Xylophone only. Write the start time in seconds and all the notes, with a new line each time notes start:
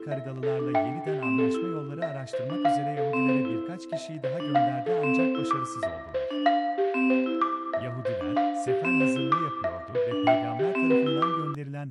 0.12 E5
0.75 G5
2.02 E5
2.65 F5
3.92 E5
4.56 F5
5.51 D6
5.83 E5
6.46 F5
7.41 D6
7.74 E5
8.37 F5
9.32 D6
9.64 E5
10.27 G5
11.22 D6